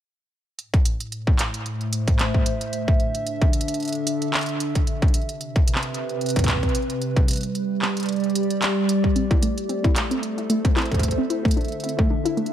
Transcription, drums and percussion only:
0.59 closed hi-hat
0.74 kick, closed hi-hat
0.85 closed hi-hat
1.00 closed hi-hat
1.12 closed hi-hat
1.27 kick
1.39 clap, closed hi-hat
1.54 closed hi-hat
1.66 closed hi-hat
1.81 closed hi-hat
1.93 closed hi-hat
2.08 kick, closed hi-hat
2.19 clap, closed hi-hat
2.34 kick
2.46 closed hi-hat
2.61 closed hi-hat
2.73 closed hi-hat
2.88 kick
3.00 closed hi-hat
3.15 closed hi-hat
3.27 closed hi-hat
3.41 kick, closed hi-hat
3.53 closed hi-hat
3.61 closed hi-hat
3.68 closed hi-hat
3.74 closed hi-hat
3.80 closed hi-hat
3.83 closed hi-hat
3.85 closed hi-hat
3.88 closed hi-hat
3.92 closed hi-hat
3.95 closed hi-hat
4.07 closed hi-hat
4.22 closed hi-hat
4.34 clap, closed hi-hat
4.36 closed hi-hat
4.39 closed hi-hat
4.41 closed hi-hat
4.46 closed hi-hat
4.49 closed hi-hat
4.60 closed hi-hat
4.75 kick, closed hi-hat
4.87 closed hi-hat
5.02 kick, closed hi-hat
5.08 closed hi-hat
5.14 closed hi-hat
5.22 closed hi-hat
5.29 closed hi-hat
5.41 closed hi-hat
5.56 kick, closed hi-hat
5.68 closed hi-hat
5.75 clap
5.83 closed hi-hat
5.94 closed hi-hat
6.09 closed hi-hat
6.21 closed hi-hat
6.26 closed hi-hat
6.29 closed hi-hat
6.36 kick, closed hi-hat
6.39 kick, closed hi-hat
6.44 kick, closed hi-hat
6.48 kick, clap, closed hi-hat
6.53 kick
6.57 kick
6.63 kick, closed hi-hat
6.69 closed hi-hat
6.75 closed hi-hat
6.82 closed hi-hat
6.90 closed hi-hat
7.02 closed hi-hat
7.16 kick, closed hi-hat
7.28 closed hi-hat
7.31 closed hi-hat
7.33 closed hi-hat
7.36 closed hi-hat
7.41 closed hi-hat
7.43 closed hi-hat
7.55 closed hi-hat
7.82 clap
7.97 closed hi-hat
8.00 closed hi-hat
8.03 closed hi-hat
8.06 closed hi-hat
8.09 closed hi-hat
8.12 closed hi-hat
8.16 closed hi-hat
8.20 closed hi-hat
8.24 closed hi-hat
8.30 closed hi-hat
8.35 closed hi-hat
8.43 closed hi-hat
8.50 closed hi-hat
8.62 clap, closed hi-hat
8.89 closed hi-hat
9.04 kick
9.16 closed hi-hat
9.31 kick, closed hi-hat
9.43 closed hi-hat
9.58 closed hi-hat
9.69 closed hi-hat
9.84 kick, closed hi-hat
9.96 clap, closed hi-hat
10.11 closed hi-hat
10.23 closed hi-hat
10.38 closed hi-hat
10.50 closed hi-hat
10.65 kick, closed hi-hat
10.77 clap, closed hi-hat
10.82 closed hi-hat
10.86 closed hi-hat
10.91 kick, closed hi-hat
10.94 kick, closed hi-hat
10.99 kick, closed hi-hat
11.03 kick, closed hi-hat
11.08 kick, closed hi-hat
11.12 kick
11.30 closed hi-hat
11.45 kick, closed hi-hat
11.48 closed hi-hat
11.51 closed hi-hat
11.54 closed hi-hat
11.57 closed hi-hat
11.61 closed hi-hat
11.65 closed hi-hat
11.68 closed hi-hat
11.72 closed hi-hat
11.80 closed hi-hat
11.84 closed hi-hat
11.89 closed hi-hat
11.99 kick
12.26 closed hi-hat
12.37 closed hi-hat
12.46 closed hi-hat

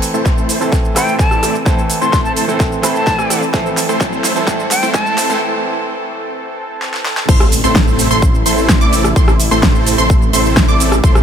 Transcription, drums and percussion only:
0.02 open hi-hat, shaker
0.14 shaker
0.26 kick, snare, shaker
0.38 shaker
0.49 open hi-hat, shaker
0.61 shaker
0.72 kick, snare, shaker
0.85 shaker
0.96 cross-stick, open hi-hat, shaker
1.08 shaker
1.19 kick, snare, shaker
1.31 cross-stick, shaker
1.43 cross-stick, open hi-hat, shaker
1.55 shaker
1.66 kick, snare, shaker
1.78 shaker
1.90 open hi-hat, shaker
2.02 shaker
2.13 kick, snare, shaker
2.25 shaker
2.36 open hi-hat, shaker
2.49 shaker
2.60 kick, snare, shaker
2.72 shaker
2.83 cross-stick, open hi-hat, shaker
2.96 shaker
3.07 kick, snare, shaker
3.19 cross-stick, shaker
3.30 cross-stick, open hi-hat, shaker
3.43 shaker
3.54 kick, snare, shaker
3.66 shaker
3.77 snare, open hi-hat, shaker
3.89 shaker
4.00 kick, snare, shaker
4.13 shaker
4.24 snare, open hi-hat, shaker
4.36 shaker
4.47 kick, snare, shaker
4.60 shaker
4.71 snare, open hi-hat, shaker
4.83 shaker
4.94 kick, snare, shaker
5.07 shaker
5.18 snare, open hi-hat, shaker
5.30 shaker
6.82 snare
6.93 snare
7.05 snare
7.17 snare
7.29 kick, crash, shaker
7.40 cross-stick, shaker
7.52 open hi-hat, shaker
7.64 shaker
7.75 kick, snare, shaker
7.88 shaker
7.99 open hi-hat, shaker
8.11 shaker
8.22 kick, shaker
8.35 shaker
8.46 open hi-hat, shaker
8.58 shaker
8.69 kick, snare, shaker
8.82 shaker
8.93 open hi-hat, shaker
9.04 cross-stick, shaker
9.16 kick, shaker
9.28 cross-stick, shaker
9.40 open hi-hat, shaker
9.52 shaker
9.63 kick, snare, shaker
9.75 shaker
9.86 open hi-hat, shaker
9.99 shaker
10.10 kick, shaker
10.22 shaker
10.33 open hi-hat, shaker
10.46 shaker
10.57 kick, snare, shaker
10.69 shaker
10.80 open hi-hat, shaker
10.92 cross-stick, shaker
11.04 kick, shaker
11.15 cross-stick, shaker

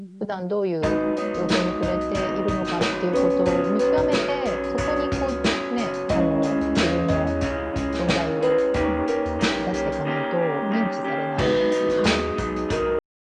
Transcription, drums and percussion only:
0.83 kick, closed hi-hat
1.17 closed hi-hat
1.34 closed hi-hat
1.49 snare, closed hi-hat
1.83 kick, closed hi-hat
2.01 closed hi-hat
2.15 kick, closed hi-hat
2.48 kick, closed hi-hat
2.65 snare, closed hi-hat
2.81 snare, closed hi-hat
3.15 closed hi-hat
3.30 closed hi-hat
3.46 kick, closed hi-hat
3.64 closed hi-hat
3.79 closed hi-hat
3.98 kick, closed hi-hat
4.12 snare, closed hi-hat
4.46 closed hi-hat
4.64 closed hi-hat
4.78 kick, closed hi-hat
4.96 closed hi-hat
5.12 kick, closed hi-hat
5.28 closed hi-hat
5.44 snare, closed hi-hat
5.78 closed hi-hat
5.94 closed hi-hat
6.09 kick, closed hi-hat
6.43 closed hi-hat
6.61 closed hi-hat
6.75 snare, closed hi-hat
7.08 kick, closed hi-hat
7.27 closed hi-hat
7.41 kick, closed hi-hat
7.76 kick, closed hi-hat
7.92 snare, closed hi-hat
8.08 snare, closed hi-hat
8.42 closed hi-hat
8.58 closed hi-hat
8.74 kick, closed hi-hat
9.08 closed hi-hat
9.26 closed hi-hat
9.41 snare, closed hi-hat
9.59 closed hi-hat
9.74 closed hi-hat
9.92 closed hi-hat
11.38 kick, crash
11.72 closed hi-hat
11.90 closed hi-hat
12.04 snare, closed hi-hat
12.38 kick, closed hi-hat
12.56 closed hi-hat
12.70 kick, closed hi-hat

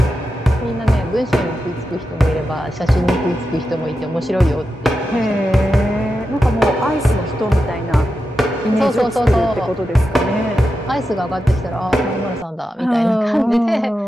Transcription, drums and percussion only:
0.27 cajon slap
0.46 cajon bass
0.70 cajon slap
0.88 cajon bass
1.13 cajon slap
1.33 cajon slap
1.58 cajon slap
1.77 cajon slap
2.02 cajon slap
2.21 cajon bass
2.47 cajon slap
2.67 cajon slap
2.89 cajon bass
3.08 cajon slap
3.35 cajon slap
3.54 cajon slap
3.80 cajon slap
3.97 cajon slap
4.23 cajon slap
4.40 cajon bass
4.66 cajon slap
4.86 cajon slap
5.11 cajon slap
5.30 cajon slap
5.54 cajon bass
5.74 cajon bass
6.00 cajon slap
6.21 cajon slap
6.42 cajon bass
6.62 cajon slap
6.88 cajon slap
7.05 cajon bass
7.33 cajon slap
7.52 cajon bass
7.76 cajon slap
7.94 cajon bass
8.20 cajon slap
8.39 cajon slap
8.64 cajon slap
8.83 cajon slap
9.09 cajon slap
9.27 cajon bass
9.53 cajon slap
9.74 cajon slap
9.95 cajon bass
10.15 cajon slap
10.41 cajon slap
10.58 cajon bass
10.86 cajon slap
11.04 cajon slap
11.30 cajon slap
11.47 cajon bass
11.73 cajon slap
11.93 cajon slap
12.17 cajon slap
12.37 cajon slap

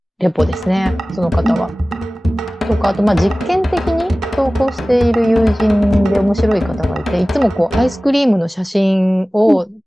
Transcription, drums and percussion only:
0.39 bombo low, djembe tone, high conga, low conga, djembe bass
0.53 bombo rim, cowbell, djembe tone, high conga
0.63 bombo rim, djembe slap, high conga
0.77 high conga
0.86 bombo low, cowbell, djembe tone
1.00 bombo rim, high conga
1.10 high conga, low conga
1.22 djembe tone, high conga
1.32 bombo low, cowbell, djembe slap, djembe tone, djembe bass
1.46 bombo rim
1.56 cowbell, high conga
1.68 bombo rim, djembe tone, low conga
1.79 bombo rim, bombo low, high conga
1.91 bombo rim, djembe slap, high conga
2.01 cowbell, djembe tone
2.15 bombo rim, djembe slap, high conga
2.25 bombo low, high conga, djembe bass, low conga
2.37 bombo rim, cowbell, high conga, djembe tone
2.48 bombo rim, djembe slap, high conga
2.61 djembe slap, high conga
2.71 bombo low, cowbell, djembe tone
2.84 bombo rim, djembe slap, high conga
2.95 high conga, low conga
3.07 djembe slap, high conga, djembe tone
3.17 bombo low, cowbell, djembe slap, djembe bass
3.30 bombo rim, djembe tone
3.41 cowbell, djembe slap, high conga
3.53 bombo rim, djembe tone, low conga
3.64 bombo rim, bombo low, djembe slap, high conga
3.77 bombo rim, djembe slap, high conga
3.87 cowbell, djembe tone
4.00 bombo rim, djembe slap, high conga
4.10 bombo low, high conga, low conga, djembe bass
4.22 bombo rim, cowbell, djembe slap, djembe tone
4.33 bombo rim, djembe slap, high conga
4.45 djembe tone, high conga
4.55 bombo low, cowbell, djembe slap, djembe tone
4.68 bombo rim, high conga
4.78 djembe slap, high conga, low conga
4.91 djembe tone, high conga
5.01 bombo low, cowbell, djembe slap, djembe bass
5.14 bombo rim
5.24 cowbell, high conga
5.36 bombo rim, djembe tone, low conga
5.47 bombo rim, bombo low, djembe slap
5.60 bombo rim, djembe slap, high conga
5.70 cowbell, djembe slap, djembe tone
5.82 bombo rim, djembe tone
5.92 bombo low, djembe slap, djembe tone, high conga, djembe bass, low conga
6.06 bombo rim, cowbell, djembe slap, djembe tone
6.15 djembe slap, djembe tone, high conga
6.28 high conga
6.38 bombo low, cowbell, djembe slap, djembe tone, high conga
6.51 bombo rim
6.61 djembe tone, low conga
6.73 djembe slap, djembe tone, high conga
6.83 bombo rim, bombo low, cowbell, djembe slap, djembe tone, djembe bass
6.96 bombo rim
7.06 cowbell, djembe slap, high conga
7.19 djembe tone, high conga, low conga
7.29 bombo low, djembe slap
7.41 bombo rim, djembe slap
7.50 cowbell, djembe tone, high conga
7.72 bombo low, cowbell, djembe slap, djembe bass, low conga

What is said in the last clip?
レポですね。その方は。とか、あとまあ実験的に投稿している友人で面白い方がいて、いつもこうアイスクリームの写真を